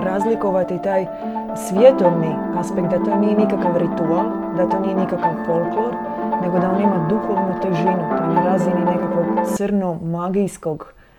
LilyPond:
<<
  \new Staff \with { instrumentName = "Felt piano" } { \time 3/4 \key c \mixolydian \tempo 4 = 114 << { r16 a''8 r2 r16 | r8 a''16 r2 r16 | r2. | r8 a''16 r2 r16 |
r2. | r8 a''16 r2 r16 | } \\ { e''8 f''16 a''16 e''16 f''16 a''16 e''16 f''16 a''16 e''16 f''16 | e''16 e'16 e''16 g16 e''16 e'16 <e'' a''>16 g16 e''16 e'16 <e'' a''>16 g16 | e''16 e'16 <e'' a''>16 g16 e''16 e'16 <e'' a''>16 g16 e''16 e'16 <e'' a''>16 g16 | f''16 f'16 d''16 f16 d''16 f'16 <d'' a''>16 f16 d''16 f'16 <d'' a''>16 f16 |
f''16 f'16 <d'' a''>16 f16 d''16 f'16 <d'' a''>16 f16 d''16 f'16 <d'' a''>16 f16 | e''16 e'16 c''16 g16 c''16 e'16 <c'' a''>16 g16 c''16 e'16 <c'' a''>16 g16 | } >> }
  \new Staff \with { instrumentName = "Felt piano" } { \clef bass \time 3/4 \key c \mixolydian d8 d'4 d'8 a8 d'8 | \tuplet 3/2 { <c, c>8 g8 a8 } r4 \tuplet 3/2 { r8 a8 g8 } | \tuplet 3/2 { <c, c>8 a8 g8 } r4 \tuplet 3/2 { r8 a8 g8 } | \tuplet 3/2 { <bes,, bes,>8 f8 a8 } r4 \tuplet 3/2 { r8 a8 f8 } |
\tuplet 3/2 { <bes,, bes,>8 a8 f8 } r4 \tuplet 3/2 { r8 a8 f8 } | \tuplet 3/2 { <c, c>8 g8 a8 } r4 \tuplet 3/2 { r8 a8 g8 } | }
>>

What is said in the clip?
razlikovati taj svjetovni aspekt, da to nije nikakav ritual, da to nije nikakav folklor, nego da on ima duhovnu težinu. To je na razini nekakvog crno-magijskog